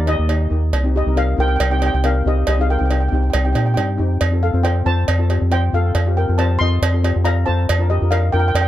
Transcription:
Already playing: fingered electric bass D#2
0.06 steel pan A#3 D#4 G4 D#5, cowbell
0.19 fingered electric bass D#2
0.28 steel pan A#3 D#4 G4, cowbell
0.50 fingered electric bass D#2, steel pan A#3 D#4 G4
0.73 fingered electric bass C2, cowbell
0.84 steel pan C4 D#4 G4
0.96 steel pan G4 D#5
1.06 fingered electric bass C2, steel pan C4 D#4 A#4
1.15 steel pan C4 D#4 G4 A#4 F5, cowbell
1.37 fingered electric bass C2, steel pan C4 D#4 G4 A#4 G5
1.48 steel pan G5
1.56 fingered electric bass C2, steel pan G5
1.60 steel pan G5, cowbell
1.70 steel pan C4 D#4 G4 G5
1.79 steel pan C4 D#4 G4 G5, cowbell
1.86 steel pan G5
1.94 fingered electric bass C2, steel pan G5
2.04 steel pan C4 D#4 G4 A#4 F5, cowbell
2.25 fingered electric bass C2, steel pan C4 D#4 G4 D#5
2.47 fingered electric bass C2, steel pan G4 D#5, cowbell
2.58 steel pan C4 D#4 G4 G#4 F5
2.70 steel pan A#4 G5
2.79 fingered electric bass C2, steel pan C4 D#4 G4 G5
2.85 steel pan C4 D#4 G5
2.91 steel pan G4 G5, cowbell
3.00 steel pan G5
3.08 fingered electric bass C2, steel pan C4 D#4 G5
3.13 steel pan G4 G5
3.23 steel pan G5
3.30 steel pan G5, cowbell
3.34 fingered electric bass C2, steel pan G5
3.44 steel pan C4 D#4 G4 G5
3.53 fingered electric bass A#2, steel pan C4 D#4 G4 G5, cowbell
3.58 steel pan G5
3.66 steel pan G5
3.74 fingered electric bass G2, steel pan C4 D#4 G4 G5, cowbell
3.80 steel pan G5
3.98 fingered electric bass F2, steel pan C4 D#4 G4
4.21 fingered electric bass F2, cowbell
4.31 steel pan C4 F4 A4
4.43 steel pan A4 F5
4.53 fingered electric bass F2, steel pan C4 F4 C5
4.63 steel pan C4 F4 A4 C5 G5, cowbell
4.85 fingered electric bass F2, steel pan C4 F4 A4 C5 A5
5.08 fingered electric bass F2, cowbell
5.18 steel pan C4 F4 A4
5.29 steel pan C4 F4 G4, cowbell
5.41 fingered electric bass F2
5.50 steel pan C4 F4 C5 G5, cowbell
5.73 fingered electric bass F2, steel pan C4 F4 A4 F5
5.95 fingered electric bass F2, cowbell
6.05 steel pan C4 F4 G4
6.17 steel pan A#4 G5
6.28 fingered electric bass F2, steel pan C4 F4 A4
6.38 steel pan C4 F4 G4 C5 A5, cowbell
6.59 fingered electric bass F2, steel pan C4 F4 A4 D#5 C6
6.82 fingered electric bass F2, cowbell
6.92 steel pan C4 F4 A4
7.03 steel pan C4 F4 G4, cowbell
7.16 fingered electric bass F2
7.24 steel pan C4 F4 A4 F5 A#5, cowbell
7.46 fingered electric bass F2, steel pan C4 F4 A4 C5 A5
7.69 fingered electric bass F2, cowbell
7.79 steel pan D4 F4 A#4
7.90 steel pan G4 D#5
8.01 fingered electric bass F2, steel pan D4 F4 A#4
8.11 steel pan D4 F4 A#4 F5, cowbell
8.32 fingered electric bass F2, steel pan D4 F4 A#4 G5
8.39 steel pan G5
8.48 steel pan G5
8.54 fingered electric bass F2, steel pan G5, cowbell
8.61 steel pan G5

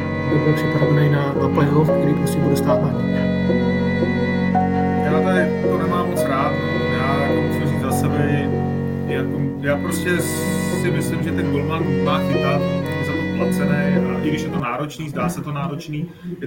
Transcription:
Already playing: double bass F#1, felt piano F#2 C#5, cello D#3, violin B4
0.31 felt piano D#4 F#4 B4
0.82 felt piano D#4 F#4 B4
1.35 double bass F#1, felt piano F#2 A#4, cello F3, violin G#4
1.88 felt piano C#4 F4 G#4 C#5
2.42 felt piano C#4 F4 G#4
2.69 felt piano D#5
2.95 felt piano F#2, cello F#3, violin B4
3.49 felt piano B3 F#4 B4
4.01 felt piano B3 F#4 B4
4.55 felt piano F#2 F#5, violin A#4
5.09 felt piano C#4 F#4 A#4
5.36 felt piano D#5
5.63 felt piano C#4 F#4 A#4 C#5
6.17 double bass F#1, felt piano F#2 D#5, cello D#3, violin B4
6.45 felt piano C#5
6.73 felt piano D#4 F#4 B4
7.29 felt piano D#4 F#4 B4
7.89 felt piano F#2 F#5, cello C#3, violin A#4
8.50 felt piano C#4 F#4 A#4
9.08 felt piano C#4 F#4 A#4
9.64 double bass F#1, felt piano F#2, cello F#3, violin B4
9.92 cello F3, felt piano D#4
10.18 cello D#3, felt piano F#4 B4
10.46 felt piano F#3
10.72 cello C#3, felt piano F#4 B4
10.99 cello B2, felt piano D#4
11.25 felt piano F#2, cello C#3, violin A#4
11.53 felt piano C#4
11.79 cello F#3, felt piano F#4 A#4, violin A#4
12.06 felt piano C#3, violin C#5
12.33 cello F3, felt piano F#4 A#4, violin D#5
12.59 felt piano C#4, violin C#5
12.85 felt piano F#2, cello D#3, violin B4
13.11 cello F#3, felt piano D#4
13.40 felt piano F#4 B4, violin B4
13.68 felt piano F#3
13.96 felt piano F#4 B4, violin A#4
14.24 felt piano D#4
14.52 double bass F#1, felt piano F#2, cello F3, violin G#4

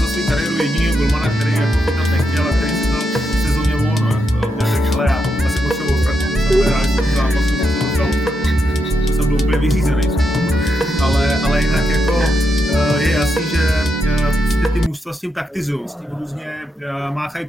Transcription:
Already playing: tine electric piano G3 A3 C#4 E4, analog synth pad G3 A3 C#4, muted trumpet C#5
0.00 tine electric piano A4
0.14 closed hi-hat, cabasa
0.28 analog synth bass A1, low conga, cabasa
0.46 closed hi-hat, cabasa
0.60 cross-stick, cabasa
0.77 analog synth bass A1, closed hi-hat, cabasa
0.92 muted trumpet B4, cabasa
1.09 kick, closed hi-hat, cabasa
1.23 analog synth bass A2, muted trumpet A4, low conga, cabasa
1.41 closed hi-hat, cabasa
1.52 tine electric piano G3 A3 C#4, cabasa
1.57 tine electric piano E4 A4, muted trumpet G4
1.73 analog synth bass E2, kick, closed hi-hat, cabasa
1.88 cross-stick, cabasa
2.05 closed hi-hat, cabasa
2.19 muted trumpet A4, low conga, cabasa
2.37 closed hi-hat, cabasa
2.48 analog synth bass A1, tine electric piano G3 A3 C#4, kick, cabasa
2.52 tine electric piano E4 A4
2.69 closed hi-hat, cabasa
2.83 analog synth bass A1, cabasa
3.01 closed hi-hat, cabasa
3.15 cross-stick, low conga, cabasa
3.32 analog synth bass A1, closed hi-hat, cabasa
3.47 kick, cabasa
3.64 kick, closed hi-hat, cabasa
3.79 analog synth bass A2, cabasa
3.97 closed hi-hat, cabasa
4.10 analog synth bass A2, low conga, cabasa
4.28 kick, closed hi-hat, cabasa
4.41 tine electric piano G3 A3 C#4 E4 A4, cross-stick, cabasa
4.59 analog synth bass A2, tine electric piano G3 A3 C#4 E4 A4, closed hi-hat, cabasa
4.74 analog synth bass C#2, cabasa
4.92 closed hi-hat, cabasa
5.04 analog synth bass D2, analog synth pad D3 A3 F#4 A4, tine electric piano F#3 A3 C#4, kick, cabasa
5.08 tine electric piano D4 A4, muted trumpet A4
5.24 closed hi-hat, low conga, cabasa
5.38 analog synth bass D2, muted trumpet C#5, cabasa
5.56 kick, closed hi-hat, cabasa
5.71 cross-stick, cabasa
5.88 analog synth bass D2, closed hi-hat, cabasa
6.02 kick, cabasa
6.20 closed hi-hat, cabasa
6.35 analog synth bass D1, muted trumpet E5, cabasa
6.53 closed hi-hat, cabasa
6.64 tine electric piano F#3 A3 C#4, low conga, cabasa
6.68 tine electric piano D4 A4
6.84 analog synth bass A1, closed hi-hat, cabasa
6.98 muted trumpet D5, cross-stick, cabasa
7.16 closed hi-hat, cabasa
7.25 muted trumpet D5
7.31 muted trumpet C#5, cabasa
7.48 closed hi-hat, cabasa
7.59 analog synth bass D2, tine electric piano F#3 A3 C#4
7.63 tine electric piano D4 A4, muted trumpet B4, cabasa
7.81 closed hi-hat, low conga, cabasa
7.94 analog synth bass D2, muted trumpet A4, cabasa
8.11 kick, closed hi-hat, cabasa
8.27 cross-stick, cabasa
8.43 analog synth bass D2, closed hi-hat, cabasa
8.58 kick, cabasa
8.76 closed hi-hat, cabasa
8.90 analog synth bass D1, cabasa
9.07 closed hi-hat, cabasa
9.22 cabasa
9.39 analog synth bass A1, closed hi-hat, cabasa
9.53 cross-stick, cabasa
9.71 closed hi-hat, low conga, cabasa
9.83 tine electric piano F#3 A3 C#4 D4 A4, cabasa
10.03 closed hi-hat, cabasa
10.14 analog synth bass D2, tine electric piano F#3 A3 C#4, kick, cabasa
10.18 tine electric piano D4 A4, muted trumpet A4
10.35 closed hi-hat, low conga, cabasa
10.49 analog synth bass D2, muted trumpet B4, cabasa
10.66 kick, closed hi-hat, cabasa
10.81 cross-stick, cabasa
10.98 analog synth bass D2, closed hi-hat, cabasa
11.13 kick, cabasa
11.30 closed hi-hat, cabasa
11.44 analog synth bass D1, muted trumpet C#5, cabasa
11.62 closed hi-hat, cabasa
11.74 tine electric piano F#3 A3, low conga, cabasa
11.78 tine electric piano D4 A4
11.94 analog synth bass A1, closed hi-hat, cabasa
12.08 muted trumpet D5, cross-stick, cabasa
12.26 closed hi-hat, cabasa
12.41 cabasa
12.58 closed hi-hat, cabasa
12.70 analog synth bass D2, tine electric piano F#3 A3 C#4, cabasa
12.74 tine electric piano D4 A4, muted trumpet C#5
12.90 closed hi-hat, low conga, cabasa
13.05 analog synth bass D2, cabasa
13.22 kick, closed hi-hat, cabasa
13.36 muted trumpet B4, cross-stick, cabasa
13.54 analog synth bass D2, closed hi-hat, cabasa
13.68 kick, cabasa
13.86 closed hi-hat, cabasa
14.01 analog synth bass D1, muted trumpet A4, cabasa
14.18 closed hi-hat, cabasa
14.33 cabasa
14.51 analog synth bass A1, closed hi-hat, cabasa
14.65 cross-stick, cabasa
14.83 closed hi-hat, low conga

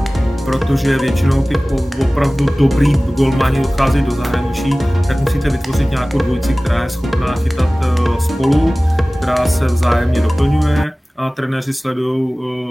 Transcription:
Already playing: sub bass G1, ambient pad D#4 C5 A#5
0.06 finger snap, closed hi-hat
0.15 sub bass A#1, synth stab G#3 A#3 C#4 F4 A#4, analog synth pad C#4, ambient pad C#4, vibraphone C#5, kick, closed hi-hat
0.38 ambient pad A#4, open hi-hat
0.53 finger snap, closed hi-hat
0.61 vibraphone F5, kick, cross-stick
0.76 ambient pad G#5
0.85 synth stab G#3 A#3 C#4 F4 A#4, open hi-hat
0.99 vibraphone C#5, closed hi-hat, high woodblock
1.08 sub bass F2, synth stab G#3 A#3 C#4 F4 A#4, kick, closed hi-hat
1.23 synth stab G#3 A#3 C#4 F4 A#4
1.31 sub bass A#1, vibraphone C#5, open hi-hat
1.46 closed hi-hat
1.55 kick, cross-stick
1.69 sub bass F1, vibraphone C#5, closed hi-hat
1.78 kick, open hi-hat
1.92 finger snap, closed hi-hat
2.01 sub bass A#1, synth stab G#3 A#3 C#4 F4 A#4, vibraphone A#4, kick, closed hi-hat
2.24 open hi-hat
2.39 vibraphone G#4, finger snap, closed hi-hat
2.48 kick, cross-stick
2.62 vibraphone A#4
2.71 sub bass A#1, synth stab G#3 A#3 C#4 F4 C5, open hi-hat
2.85 closed hi-hat, high woodblock
2.94 vibraphone C#5, kick, closed hi-hat
3.17 open hi-hat
3.32 synth stab G#3 A#3 C#4 F4 A#4, vibraphone C#5, closed hi-hat
3.41 kick, cross-stick
3.55 synth stab G#3 A#3 C#4 F4 A#4, vibraphone F5, closed hi-hat
3.64 sub bass F1, kick, open hi-hat
3.78 finger snap, closed hi-hat
3.87 sub bass A#1, synth stab G#3 A#3 C#4 F4 A#4, vibraphone F5, kick, closed hi-hat
4.10 open hi-hat
4.25 finger snap, closed hi-hat
4.34 vibraphone G#5, kick, cross-stick
4.57 synth stab G#3 A#3 C#4 F4 A#4, open hi-hat
4.71 vibraphone F5, closed hi-hat, high woodblock
4.80 sub bass F2, synth stab G#3 A#3 C#4 F4 A#4, kick, closed hi-hat
4.95 synth stab G#3 A#3 C#4 F4 A#4
5.03 sub bass A#1, vibraphone F5, open hi-hat
5.18 closed hi-hat
5.27 kick, cross-stick
5.41 sub bass F1, vibraphone F5, closed hi-hat
5.50 kick, open hi-hat
5.64 finger snap, closed hi-hat
5.73 sub bass A#1, synth stab G#3 A#3 C#4 F4 A#4, vibraphone C#5, kick, closed hi-hat
5.97 open hi-hat
6.11 vibraphone C5, finger snap, closed hi-hat
6.20 kick, cross-stick
6.34 vibraphone C#5
6.43 sub bass A#1, synth stab G#3 A#3 C#4 F4 C5, open hi-hat
6.57 closed hi-hat, high woodblock
6.66 vibraphone C5, kick, closed hi-hat
6.90 open hi-hat
7.04 synth stab G#3 A#3 C#4 F4 A#4, vibraphone A#4, closed hi-hat
7.13 kick, cross-stick
7.27 synth stab G#3 A#3 C#4 F4 A#4, vibraphone A#4, closed hi-hat
7.36 sub bass D#2, ambient pad D#4, kick, open hi-hat
7.51 finger snap, closed hi-hat
7.56 sub bass D#2, synth stab G3 A#3 C#4 D#4 A#4, analog synth pad A#4, ambient pad C#5, vibraphone G5, kick, closed hi-hat
7.81 ambient pad G5, open hi-hat
7.97 finger snap, closed hi-hat
8.06 vibraphone A#5, kick, cross-stick
8.29 synth stab G3 A#3 C#4 D#4 A#4, open hi-hat
8.43 vibraphone G5, closed hi-hat, high woodblock
8.52 sub bass A#1, synth stab G3 A#3 C#4 D#4 A#4, kick, closed hi-hat
8.67 synth stab G3 A#3 C#4 D#4 A#4
8.76 sub bass D#2, vibraphone G5, open hi-hat
8.90 closed hi-hat
8.99 kick, cross-stick
9.13 sub bass A#1, vibraphone G5, closed hi-hat
9.22 kick, open hi-hat
9.37 finger snap, closed hi-hat
9.45 sub bass D#2, synth stab G3 A#3 C#4 D#4 A#4, vibraphone D#5, kick, closed hi-hat
9.69 open hi-hat
9.83 vibraphone C#5, finger snap, closed hi-hat
9.92 kick, cross-stick
10.06 vibraphone D#5
10.15 sub bass D#2, synth stab G3 A#3 C#4 D#4 C5, open hi-hat
10.30 closed hi-hat, high woodblock
10.38 vibraphone G5, kick, closed hi-hat
10.62 open hi-hat
10.76 synth stab G3 A#3 C#4 D#4 A#4, vibraphone G5, closed hi-hat

